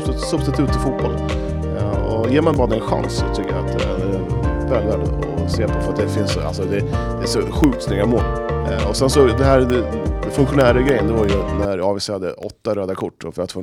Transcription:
Already playing: tine electric piano D#3 D#4 G4 D5, analog synth pad D#4 G4 D5
0.05 kick, shaker
0.22 nylon-string guitar C5, cross-stick, shaker
0.37 fingered electric bass C2, nylon-string guitar D5, shaker
0.54 cross-stick, shaker
0.67 tine electric piano G3 D#4 G4 D5, nylon-string guitar D5, kick, shaker
0.85 shaker
0.99 fingered electric bass D2, nylon-string guitar A#4, cross-stick
1.17 nylon-string guitar D5, shaker
1.30 nylon-string guitar C5, kick, cross-stick, clap, shaker
1.48 fingered electric bass D#2, shaker
1.62 nylon-string guitar A#4, shaker
1.79 fingered electric bass F1, nylon-string guitar A#4, mid tom, shaker
1.92 fingered electric bass G1, tine electric piano G3 D4 F4 A#4, analog synth pad G3 F4 A#4, kick, shaker
2.10 shaker
2.24 nylon-string guitar C5, cross-stick
2.42 nylon-string guitar A#4, shaker
2.55 kick, shaker
2.72 nylon-string guitar C5, cross-stick, shaker
2.87 fingered electric bass A#1, nylon-string guitar D5, shaker
3.04 cross-stick, shaker
3.17 tine electric piano G3 D4 F4 A#4, nylon-string guitar D5, kick, shaker
3.35 shaker
3.49 fingered electric bass C2, nylon-string guitar A#4, cross-stick
3.68 nylon-string guitar D5, shaker
3.80 nylon-string guitar C5, kick, cross-stick, clap, shaker
3.98 fingered electric bass A#1, shaker
4.12 nylon-string guitar A#4, shaker
4.29 fingered electric bass C2, nylon-string guitar A#4, mid tom, shaker
4.42 fingered electric bass D2, tine electric piano D3 D4 F4 C5, analog synth pad D3 C4, kick, shaker
4.60 shaker
4.75 nylon-string guitar C5, cross-stick
4.92 nylon-string guitar A4, shaker
5.06 kick, shaker
5.22 nylon-string guitar C5, cross-stick, shaker
5.37 fingered electric bass F2, nylon-string guitar D5, shaker
5.54 cross-stick, shaker
5.67 tine electric piano D3 D4 F4 C5, nylon-string guitar D5, kick, shaker
5.86 shaker
5.99 fingered electric bass G2, nylon-string guitar A4, cross-stick, shaker
6.17 nylon-string guitar D5, shaker
6.30 nylon-string guitar C5, kick, cross-stick, clap, shaker
6.48 fingered electric bass F2, shaker
6.62 nylon-string guitar A4, shaker
6.79 fingered electric bass A1, nylon-string guitar A4, mid tom, shaker
6.92 fingered electric bass A#1, tine electric piano A#3 F4 A4 D5, analog synth pad A#3 A4 D5, kick, low conga, shaker
7.10 shaker
7.24 nylon-string guitar A#4, cross-stick, low bongo
7.42 nylon-string guitar A4, shaker
7.55 kick, high bongo, low conga, shaker
7.72 nylon-string guitar C5, cross-stick, low bongo, shaker
7.87 fingered electric bass C2, nylon-string guitar D5, low bongo, shaker
8.04 cross-stick, shaker
8.17 tine electric piano A#3 F4 A4 D5, nylon-string guitar D5, kick, low conga, shaker
8.36 shaker
8.49 fingered electric bass D2, nylon-string guitar A#4, cross-stick
8.66 nylon-string guitar D5, low bongo, shaker
8.80 nylon-string guitar C5, kick, cross-stick, clap, high bongo, shaker
8.98 fingered electric bass A#1, shaker
9.11 fingered electric bass D#2, tine electric piano D#3 D#4 G4 D5, analog synth pad D#4 G4, nylon-string guitar A#4, high bongo, shaker
9.29 nylon-string guitar A#4, mid tom, shaker
9.43 kick, low conga, shaker
9.60 shaker
9.74 nylon-string guitar C5, cross-stick, low bongo
9.92 nylon-string guitar A#4, shaker
10.05 kick, high bongo, low conga, shaker
10.22 nylon-string guitar C5, cross-stick, low bongo, shaker
10.37 fingered electric bass C2, nylon-string guitar D5, low bongo, shaker
10.54 cross-stick, shaker
10.67 tine electric piano G3 D#4 G4 A#4, nylon-string guitar D5, kick, low conga, shaker
10.86 shaker
10.99 fingered electric bass D2, nylon-string guitar A#4, cross-stick
11.16 nylon-string guitar D5, low bongo, shaker
11.30 nylon-string guitar C5, tine electric piano D#5 C6, kick, cross-stick, clap, high bongo, shaker
11.48 fingered electric bass D#2, tine electric piano D5 A#5, shaker
11.62 tine electric piano G5, high bongo

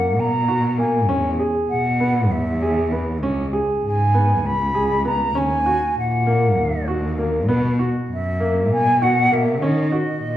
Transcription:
Already playing: cello F#2, grand piano A#3, flute F#5
0.18 cello B2, flute A#5
0.48 grand piano F#4
0.78 grand piano A#3, flute G#5
1.09 cello E2, grand piano C#4
1.39 grand piano G#4
1.69 cello B2, flute F#5
2.00 grand piano B3
2.31 cello E2, flute E5
2.62 grand piano G#4
2.92 grand piano B3
3.23 cello C#2, grand piano C#4
3.53 grand piano G#4
3.84 cello G#2, flute G#5
4.14 grand piano B3
4.44 cello C#2, flute B5
4.75 grand piano G#4
5.05 grand piano B3, flute A#5
5.35 cello D#2, grand piano C#4, flute G#5
5.66 grand piano F#4
5.97 cello A#2, flute F#5
6.27 grand piano A#3
6.58 cello D#2
6.88 grand piano F#4
7.18 grand piano A#3
7.48 cello B2, grand piano B3
7.79 grand piano F#4
8.11 cello F#2, flute E5
8.40 grand piano A#3
8.70 cello B2, flute G#5
9.02 grand piano F#4, flute F#5
9.32 grand piano A#3, flute E5
9.62 cello D#3, grand piano C#4, flute D#5
9.92 grand piano F#4
10.22 cello A#2

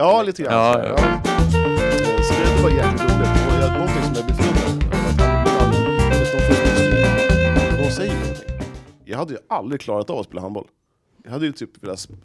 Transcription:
0.97 fingered electric bass G1, clean electric guitar F3 G3 A#3 D4 A4, kick, closed hi-hat, shekere
1.03 alto saxophone F4
1.23 clean electric guitar F3 A#3 D4 A4, alto saxophone G4, muted fingered electric bass stroke, snare, closed hi-hat, shekere
1.37 fingered electric bass E2, clean electric guitar E3, kick, snare, closed hi-hat, shekere
1.49 closed hi-hat, shekere
1.54 alto saxophone A#4
1.65 clean electric guitar D3, muted fingered electric bass stroke
1.76 fingered electric bass G1, clean electric guitar F3 A#3 D4 A4, alto saxophone C5, closed hi-hat, shekere
1.90 clean electric guitar D3, closed hi-hat, shekere
2.03 alto saxophone A#4, closed hi-hat, shekere
2.18 fingered electric bass G1, kick
2.30 clean electric guitar C3 F3 A#3 D4 A4, snare, closed hi-hat, shekere
2.44 fingered electric bass D2, clean electric guitar A#3 D4 A4, kick, snare, closed hi-hat, shekere
2.57 clean electric guitar D3, closed hi-hat, shekere
2.71 fingered electric bass F1, kick
2.82 clean electric guitar F3 G3 A#3 D4 A4, alto saxophone G4, closed hi-hat, shekere
2.97 alto saxophone F4, closed hi-hat, shekere
3.08 fingered electric bass A#1, clean electric guitar G3, kick, snare, closed hi-hat, shekere
3.23 clean electric guitar A#3 D4 A4, snare
3.35 clean electric guitar F3 D4 A4, kick, snare, closed hi-hat, shekere
3.49 fingered electric bass F1, clean electric guitar E3, kick, snare, closed hi-hat, shekere
3.61 closed hi-hat, shekere
3.75 clean electric guitar D3
3.87 fingered electric bass G1, clean electric guitar F3 A#3 D4 A4, open hi-hat, shekere
4.02 clean electric guitar D3, closed hi-hat, shekere
4.14 closed hi-hat, shekere
4.28 fingered electric bass G1, kick
4.39 fingered electric bass G2, clean electric guitar C3 F3 A#3 D4 A4, snare, closed hi-hat, shekere
4.55 clean electric guitar A#3 D4 A4, kick, snare, closed hi-hat, shekere
4.66 clean electric guitar D3, closed hi-hat, shekere
4.81 fingered electric bass G1, kick
4.92 fingered electric bass G1, clean electric guitar F3 G3 A#3 D4 A4, open hi-hat, shekere
5.07 fingered electric bass D2, closed hi-hat, shekere
5.19 fingered electric bass C2, clean electric guitar G3 E4 G4, alto saxophone E4, muted clean electric guitar stroke, kick, closed hi-hat, shekere
5.34 clean electric guitar A#3 E4 G4
5.45 clean electric guitar G3 A#3 E4 G4, alto saxophone G4, muted fingered electric bass stroke, snare, closed hi-hat, high conga, shekere
5.60 fingered electric bass A2, clean electric guitar E3, kick, snare, closed hi-hat, shekere
5.71 alto saxophone A#4, closed hi-hat, high conga, shekere
5.86 clean electric guitar D3, muted fingered electric bass stroke
5.98 fingered electric bass C2, clean electric guitar G3 A#3 E4 G4, closed hi-hat, shekere
6.10 clean electric guitar D3, alto saxophone C5, closed hi-hat, shekere
6.24 closed hi-hat, shekere
6.39 fingered electric bass C2, kick, snare
6.50 clean electric guitar C3 G3 A#3 E4 G4, snare, closed hi-hat, high conga, shekere
6.65 fingered electric bass G2, clean electric guitar A#3 E4 G4, kick, snare, closed hi-hat, shekere
6.76 clean electric guitar D3, closed hi-hat, shekere
6.91 fingered electric bass A#1, kick, high conga
7.03 clean electric guitar G3 A#3 E4 G4, snare, closed hi-hat, shekere
7.18 closed hi-hat, high conga, shekere
7.29 fingered electric bass E2, clean electric guitar G3, kick, closed hi-hat, shekere
7.44 clean electric guitar A#3 E4 G4
7.56 clean electric guitar G3 A#3 E4 G4, kick, snare, closed hi-hat, high conga, shekere
7.70 fingered electric bass A#1, clean electric guitar E3, kick, closed hi-hat, shekere
7.82 snare, closed hi-hat, high conga, shekere
7.97 clean electric guitar D3
8.07 fingered electric bass C2, clean electric guitar G3 A#3 E4 G4, open hi-hat, shekere
8.22 clean electric guitar D3, closed hi-hat, shekere
8.35 closed hi-hat, shekere
8.49 fingered electric bass C2, kick
8.60 clean electric guitar C3 G3 A#3 E4 G4, fingered electric bass C3, snare, closed hi-hat, high conga, shekere
8.74 clean electric guitar A#3 E4 G4, kick, snare, closed hi-hat, shekere
8.86 clean electric guitar D3, snare, shekere
9.00 fingered electric bass C2, high conga
9.12 fingered electric bass C2, clean electric guitar G3 A#3 E4 G4, snare, high conga, shekere
9.25 fingered electric bass G2, snare, shekere

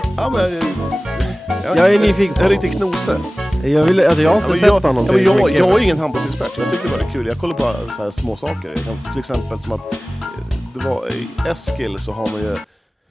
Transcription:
Already playing: clean electric guitar A4
0.03 fingered electric bass F#1, tonewheel organ F#3, kick, closed hi-hat
0.18 tonewheel organ A#3 E4, clean electric guitar A#4
0.32 fingered electric bass F#1, tonewheel organ G#3 A#3 E4, clean electric guitar C#5, open hi-hat
0.49 clean electric guitar E5
0.61 tonewheel organ F#3, horn section A#4 C#5 E5, clean electric guitar C5, muted fingered electric bass stroke, snare, clap, closed hi-hat
0.75 fingered electric bass F#1, tonewheel organ G#3 A#3 E4, clean electric guitar C#5
0.91 tonewheel organ A#3 E4, clean electric guitar F#5, open hi-hat
1.05 fingered electric bass A#1, horn section G#4 A#4 C#5, clean electric guitar E5
1.20 fingered electric bass A#1, tonewheel organ F#3, kick, closed hi-hat
1.48 fingered electric bass F#2, tonewheel organ G#3 A#3 E4, horn section G#4 A#4 C#5, clean electric guitar F#5, open hi-hat
1.64 tonewheel organ A#3 E4
1.78 fingered electric bass A#2, clean electric guitar C#5, snare, clap, closed hi-hat
1.92 tonewheel organ G#3 A#3 E4, horn section G#4 A#4 C#5
2.07 fingered electric bass A#1, clean electric guitar A#4, kick, open hi-hat
2.22 tonewheel organ F#3
2.36 fingered electric bass B1, tonewheel organ B2 F#3, clean electric guitar F#4, kick, closed hi-hat
2.51 tonewheel organ C#4 D#4
2.65 fingered electric bass B1, tonewheel organ A3 C#4 D#4, open hi-hat
2.80 clean electric guitar B4
2.93 tonewheel organ B2 F#3, horn section F#4 A4 C#5, muted fingered electric bass stroke, snare, clap, closed hi-hat
3.08 fingered electric bass D#2, tonewheel organ A3 C#4 D#4
3.23 tonewheel organ C#4 D#4, clean electric guitar A4, open hi-hat
3.37 fingered electric bass B1, horn section F#4 A4 C#5
3.52 fingered electric bass B1, tonewheel organ B2 F#3, kick, closed hi-hat
3.81 fingered electric bass B2, tonewheel organ A3 C#4 D#4, horn section F#4 A4 C#5, open hi-hat
3.97 tonewheel organ C#4 D#4
4.10 fingered electric bass F#2, snare, clap, closed hi-hat
4.25 tonewheel organ A3 C#4 D#4, horn section F#4 A4 C#5
4.39 fingered electric bass D#2, open hi-hat
4.54 tonewheel organ B2 F#3
4.68 fingered electric bass B1, tonewheel organ B2 F#3, kick, closed hi-hat
4.84 tonewheel organ C#4 D#4
4.98 fingered electric bass B1, tonewheel organ A3 C#4 D#4, open hi-hat
5.26 tonewheel organ B2 F#3, horn section F#4 A4 C#5, clean electric guitar C#5, muted fingered electric bass stroke, snare, clap, closed hi-hat
5.41 fingered electric bass D#2, tonewheel organ A3 C#4 D#4
5.55 tonewheel organ C#4 D#4, clean electric guitar A4, closed hi-hat
5.70 fingered electric bass D#2, horn section F#4 A4 C#5
5.84 fingered electric bass B2, tonewheel organ B2 F#3, clean electric guitar A4, kick, closed hi-hat
6.14 fingered electric bass B2, tonewheel organ A3 C#4 D#4, horn section F#4 A4 C#5, clean electric guitar B4, open hi-hat
6.28 fingered electric bass B1, tonewheel organ C#4 D#4, clean electric guitar C5
6.43 clean electric guitar C#5, snare
6.58 fingered electric bass B2, tonewheel organ A3 C#4 D#4, horn section F#4 A4 C#5
6.72 snare
6.86 fingered electric bass F1, tonewheel organ B2 F#3, snare
7.00 fingered electric bass F#1, clean electric guitar E4 G#4 A#4, kick, closed hi-hat
7.30 fingered electric bass F#1, muted clean electric guitar stroke, closed hi-hat
7.45 clean electric guitar E4 G#4 C#5
7.59 fingered electric bass A#1, snare, closed hi-hat
7.74 muted clean electric guitar stroke
7.88 clean electric guitar E4 G#4 A#4, closed hi-hat
8.03 muted clean electric guitar stroke
8.18 fingered electric bass F#1, muted clean electric guitar stroke, kick, closed hi-hat
8.33 muted clean electric guitar stroke
8.46 fingered electric bass F#2, clean electric guitar E4 G#4 A#4, closed hi-hat
8.62 muted clean electric guitar stroke
8.76 fingered electric bass C#2, snare, closed hi-hat
8.91 muted clean electric guitar stroke
9.04 fingered electric bass A#1, clean electric guitar E4 G#4 A#4, closed hi-hat
9.20 muted clean electric guitar stroke
9.34 fingered electric bass F#1, clean electric guitar E4 G#4 A#4, kick, closed hi-hat
9.63 fingered electric bass F#1, muted clean electric guitar stroke, closed hi-hat
9.78 clean electric guitar E4 G#4 C#5
9.92 muted fingered electric bass stroke, snare, closed hi-hat
10.07 fingered electric bass F#1, muted clean electric guitar stroke
10.21 clean electric guitar E4 G#4 A#4, closed hi-hat
10.37 fingered electric bass A#1, muted clean electric guitar stroke
10.51 fingered electric bass A#1, muted clean electric guitar stroke, kick, closed hi-hat
10.66 muted clean electric guitar stroke
10.79 fingered electric bass F#2, clean electric guitar E4 G#4 A#4, closed hi-hat
10.94 muted clean electric guitar stroke
11.10 fingered electric bass A#2, snare, closed hi-hat
11.23 muted clean electric guitar stroke
11.38 fingered electric bass A#1, clean electric guitar E4 G#4 A#4, kick, closed hi-hat
11.53 muted clean electric guitar stroke
11.67 fingered electric bass B1, clean electric guitar C#4 D#4 A4, kick, closed hi-hat
11.96 fingered electric bass B1, muted clean electric guitar stroke, closed hi-hat
12.11 clean electric guitar C#4 D#4 B4
12.25 muted fingered electric bass stroke, snare, closed hi-hat
12.40 fingered electric bass D#2, muted clean electric guitar stroke
12.55 clean electric guitar C#4 D#4 A4, closed hi-hat

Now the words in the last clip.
Ja, men, jag, Jag är nyfiken på En riktig knose. Jag, vill, alltså jag har Ja, inte men sett jag, honom ja, jag, tillräckligt jag är mycket, ingen handbollsexpert, jag tycker bara det är kul. Jag kollar på så här små saker. Jag kan, till exempel som att eh, det var, i Eskil så har man ju...